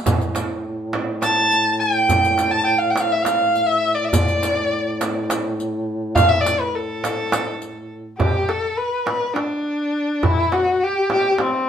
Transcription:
0.05 duduk A2, riq, frame drum, darbuka dum
0.21 riq
0.35 riq, darbuka tek, frame drum
0.93 darbuka tek, frame drum
1.22 kamancheh A5, riq, darbuka tek, frame drum
1.51 riq, darbuka ka
1.80 kamancheh G5
2.09 riq, darbuka dum, frame drum
2.25 riq
2.38 riq, darbuka tek, frame drum
2.51 kamancheh A5
2.62 kamancheh G5 A5
2.78 kamancheh F5
2.90 kamancheh G5
2.96 riq, darbuka tek, frame drum
3.01 kamancheh F5
3.12 kamancheh E5
3.23 kamancheh F5, riq, darbuka tek, frame drum
3.55 riq, darbuka ka
3.67 kamancheh E5
3.95 kamancheh D5
4.05 kamancheh D5 E5
4.13 duduk A2, riq, darbuka dum, frame drum
4.28 riq
4.43 riq, frame drum
5.01 riq, darbuka tek, frame drum
5.30 riq, darbuka tek, frame drum
5.58 riq, darbuka ka
6.16 kamancheh F5, riq, darbuka dum, frame drum
6.29 kamancheh E5
6.41 kamancheh D5
6.46 riq, darbuka tek, frame drum
6.61 kamancheh B4
6.76 kamancheh A4
7.04 riq, darbuka tek, frame drum
7.32 riq, darbuka tek, frame drum
7.62 riq, darbuka ka
8.18 kamancheh G4, frame drum, darbuka dum
8.49 kamancheh A4, darbuka tek
8.77 kamancheh B4
9.06 kamancheh B4, darbuka tek, frame drum
9.34 kamancheh D4, darbuka tek, frame drum
10.23 kamancheh E4, frame drum, darbuka dum
10.52 kamancheh F#4, darbuka tek, frame drum
10.83 kamancheh G4
11.10 kamancheh G4, darbuka tek, frame drum
11.38 kamancheh C4, darbuka tek, frame drum

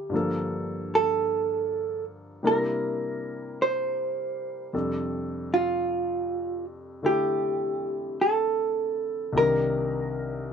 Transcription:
Already playing: grand piano D2 D3 F3 C4 E5, hollow-body jazz guitar G4
0.10 grand piano G2 D3 F3
0.14 grand piano A#3 A4
0.95 hollow-body jazz guitar A4
2.43 grand piano C3 G3 A#3 D4 E4 A#4
2.47 hollow-body jazz guitar A#4
3.62 hollow-body jazz guitar C5
4.73 grand piano F2 C3 G3 D4 A4
5.54 hollow-body jazz guitar F4
7.03 grand piano D3 A3 E4 A4, hollow-body jazz guitar G4
8.21 hollow-body jazz guitar A4
9.33 grand piano C2 C3 D#3
9.37 grand piano D4 A#4, hollow-body jazz guitar A#4

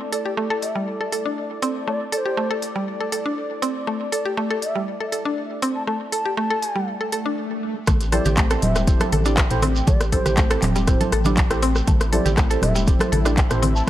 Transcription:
Already playing: analog synth pad A3 E4 A4 D5
0.12 synth arpeggio sound A4, bansuri D5, open hi-hat
0.26 synth arpeggio sound G4
0.37 synth arpeggio sound A3
0.50 synth arpeggio sound A4
0.62 bansuri E5, open hi-hat
0.75 synth arpeggio sound G3
1.01 synth arpeggio sound A4
1.12 synth arpeggio sound A4, open hi-hat
1.26 synth arpeggio sound D4
1.62 synth arpeggio sound C4, open hi-hat
1.88 synth arpeggio sound A3, bansuri D5
2.12 synth arpeggio sound A4, bansuri D5, open hi-hat
2.18 bansuri C5
2.26 synth arpeggio sound G4
2.37 synth arpeggio sound A3
2.51 synth arpeggio sound A4
2.62 open hi-hat
2.76 synth arpeggio sound G3
3.00 synth arpeggio sound A4
3.12 synth arpeggio sound A4, open hi-hat
3.26 synth arpeggio sound D4
3.62 synth arpeggio sound C4, open hi-hat
3.87 synth arpeggio sound A3
4.12 synth arpeggio sound A4, bansuri D5, open hi-hat
4.25 synth arpeggio sound G4
4.37 synth arpeggio sound A3
4.50 synth arpeggio sound A4
4.62 bansuri E5, open hi-hat
4.75 synth arpeggio sound G3
5.00 synth arpeggio sound A4
5.12 synth arpeggio sound A4, open hi-hat
5.25 synth arpeggio sound D4
5.62 synth arpeggio sound C4, open hi-hat
5.76 bansuri A5
5.87 synth arpeggio sound A3, bansuri A5
6.12 synth arpeggio sound A4, bansuri A5, open hi-hat
6.26 synth arpeggio sound G4
6.37 synth arpeggio sound A3, bansuri A5
6.50 synth arpeggio sound A4
6.62 open hi-hat
6.76 synth arpeggio sound G3
6.88 swell
7.01 synth arpeggio sound A4
7.12 synth arpeggio sound A4, open hi-hat
7.26 synth arpeggio sound D4
7.87 analog synth bass A1, analog synth pad A3 C4 G4, synth arpeggio sound A3, kick, cross-stick, closed hi-hat, low conga, shekere
8.01 closed hi-hat, shekere
8.12 synth stab C4 E4 G4 A4 C5, synth arpeggio sound A4, bansuri D5, cross-stick, open hi-hat, high conga
8.25 analog synth bass A1, synth arpeggio sound G4, closed hi-hat, low conga, shekere
8.37 synth arpeggio sound A3, kick, clap, closed hi-hat, shekere
8.51 synth stab C4 E4 G4 A4 C5, synth arpeggio sound A4, cross-stick, closed hi-hat, shekere
8.62 analog synth bass E1, bansuri E5, mid tom, open hi-hat, high conga
8.76 synth arpeggio sound G3, cross-stick, closed hi-hat, shekere
8.87 synth stab C4 E4 G4 A4 C5, kick, closed hi-hat, shekere
9.00 synth arpeggio sound A4, cross-stick, closed hi-hat, high conga, shekere
9.12 analog synth bass A1, synth arpeggio sound A4, open hi-hat, high conga, low conga
9.25 synth stab C4 E4 G4 A4 D5, synth arpeggio sound D4, closed hi-hat, shekere
9.37 kick, cross-stick, clap, closed hi-hat, shekere
9.50 analog synth bass A1, synth stab C4 E4 G4 A4 C5, closed hi-hat, mid tom, shekere
9.62 synth arpeggio sound C4, cross-stick, open hi-hat, low conga
9.76 shekere
9.87 analog synth bass A1, synth arpeggio sound A3, bansuri D5, kick, closed hi-hat, low conga, shekere
10.01 cross-stick, closed hi-hat, shekere
10.12 synth stab C4 E4 G4 A4 C5, synth arpeggio sound A4, bansuri C5, kick, open hi-hat, high conga
10.26 analog synth bass A1, synth arpeggio sound G4, cross-stick, closed hi-hat, low conga, shekere
10.37 synth arpeggio sound A3, kick, clap, closed hi-hat, shekere
10.51 synth stab C4 E4 G4 A4 C5, synth arpeggio sound A4, cross-stick, closed hi-hat, shekere
10.62 analog synth bass E1, clap, mid tom, open hi-hat, high conga
10.76 synth arpeggio sound G3, closed hi-hat, shekere
10.87 synth stab C4 E4 G4 A4 C5, kick, cross-stick, closed hi-hat, mid tom, shekere
11.01 synth arpeggio sound A4, closed hi-hat, high conga, shekere
11.12 analog synth bass A1, synth arpeggio sound A4, cross-stick, open hi-hat, high conga
11.25 synth stab C4 E4 G4 A4 D5, synth arpeggio sound D4, closed hi-hat, high conga, low conga, shekere
11.37 kick, clap, closed hi-hat, shekere
11.51 analog synth bass A1, synth stab C4 E4 G4 A4 C5, cross-stick, closed hi-hat, shekere
11.62 synth arpeggio sound C4, open hi-hat
11.75 cross-stick, shekere
11.88 analog synth bass A1, synth arpeggio sound A3, analog synth pad E4, kick, closed hi-hat, low conga, shekere
12.00 cross-stick, closed hi-hat, shekere
12.13 synth stab C4 E4 G4 A4 C5, synth arpeggio sound A4, bansuri D5, open hi-hat, high conga
12.26 analog synth bass A1, synth arpeggio sound G4, closed hi-hat, low conga, shekere
12.37 synth arpeggio sound A3, kick, cross-stick, clap, closed hi-hat, shekere
12.50 synth stab C4 E4 G4 A4 C5, synth arpeggio sound A4, closed hi-hat, shekere
12.62 analog synth bass E1, bansuri E5, cross-stick, mid tom, open hi-hat, high conga
12.75 synth arpeggio sound G3, closed hi-hat, shekere
12.87 synth stab C4 E4 G4 A4 C5, kick, closed hi-hat, shekere
12.99 synth arpeggio sound A4, cross-stick, closed hi-hat, high conga, shekere
13.12 analog synth bass A1, synth arpeggio sound A4, open hi-hat, high conga, low conga
13.25 synth stab C4 E4 G4 A4 D5, synth arpeggio sound D4, cross-stick, closed hi-hat, shekere
13.37 kick, clap, closed hi-hat, shekere
13.50 analog synth bass A1, synth stab C4 E4 G4 A4 C5, cross-stick, closed hi-hat, mid tom, shekere
13.62 synth arpeggio sound C4, open hi-hat, low conga
13.75 bansuri A5, shekere

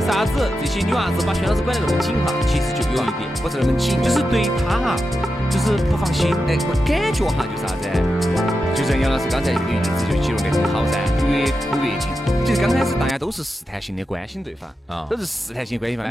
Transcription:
Already playing: string section C3 F3 G3 A3 E4, tine electric piano F3 E4 G4 A4
0.12 shaker
0.25 fretless electric bass C2, kick, shaker
0.38 kick, shaker
0.52 cross-stick
0.65 kick, shaker
0.80 fretless electric bass F2, shaker
0.92 cross-stick, shaker
1.06 fretless electric bass F2
1.20 shaker
1.34 shaker
1.44 fretless electric bass D2, tine electric piano D3 D4 F4 C5, string section D3 C4 F4, kick, shaker
1.74 shaker
1.84 fretless electric bass F2, tine electric piano D3 D4 F4, cross-stick, shaker
1.90 tine electric piano C5
2.00 cross-stick, shaker
2.14 fretless electric bass D2
2.28 shaker
2.41 fretless electric bass A1, kick, shaker
2.54 kick, shaker
2.81 kick, shaker
2.96 shaker
3.08 cross-stick, shaker
3.35 kick, shaker
3.50 shaker
3.60 fretless electric bass C2, tine electric piano C3 A#3 F4 C5, string section C3 G3 A#3 F4, kick, shaker
3.90 shaker
4.00 fretless electric bass F2, tine electric piano C3 A#3 F4
4.04 tine electric piano C5, shaker
4.16 cross-stick, shaker
4.31 fretless electric bass C2
4.44 shaker
4.57 fretless electric bass G1, kick, shaker
4.70 kick, shaker
4.84 cross-stick
4.97 kick, shaker
5.11 fretless electric bass C2, shaker
5.24 cross-stick, shaker
5.39 fretless electric bass C2
5.51 shaker
5.66 shaker
5.77 fretless electric bass D2, tine electric piano D3 A3 F4 C5, string section A3 D4, kick, shaker
6.06 shaker
6.17 fretless electric bass F2, tine electric piano D3 A3 F4, cross-stick, shaker
6.22 tine electric piano C5
6.32 cross-stick, shaker
6.46 fretless electric bass D2
6.60 shaker
6.73 fretless electric bass A1, kick, shaker
6.86 kick, shaker
7.13 kick, shaker
7.28 fretless electric bass A1, shaker
7.40 cross-stick, shaker
7.67 kick, shaker
7.82 shaker
7.93 fretless electric bass F2, tine electric piano F3 E4 G4 A4, string section G3 E4, kick, shaker
8.22 shaker
8.33 fretless electric bass A2, tine electric piano F3 E4 G4, shaker
8.38 tine electric piano A4
8.48 cross-stick, shaker
8.63 fretless electric bass F2
8.76 shaker
8.90 fretless electric bass C2, kick, shaker
9.02 kick, shaker
9.17 cross-stick
9.29 kick, shaker
9.44 fretless electric bass F2, shaker
9.56 cross-stick, shaker
9.71 fretless electric bass F2
9.84 shaker
9.99 shaker
10.09 fretless electric bass D2, tine electric piano D3 D4 F4 C5, string section D3 A3 C4 F4, kick, shaker
10.38 shaker
10.49 fretless electric bass F2, tine electric piano D3 D4 F4, cross-stick, shaker
10.55 tine electric piano C5
10.65 cross-stick, shaker
10.79 fretless electric bass D2
10.92 shaker
11.06 fretless electric bass A1, kick, shaker
11.19 kick, shaker
11.46 kick, shaker
11.61 shaker
11.73 cross-stick, shaker
12.00 kick, shaker
12.16 shaker
12.25 fretless electric bass C2, tine electric piano C3 A#3 F4 C5, string section C3 F3 G3, kick, shaker
12.55 shaker
12.66 fretless electric bass F2, tine electric piano C3 A#3 F4, shaker
12.71 tine electric piano C5
12.81 cross-stick, shaker
12.96 fretless electric bass C2

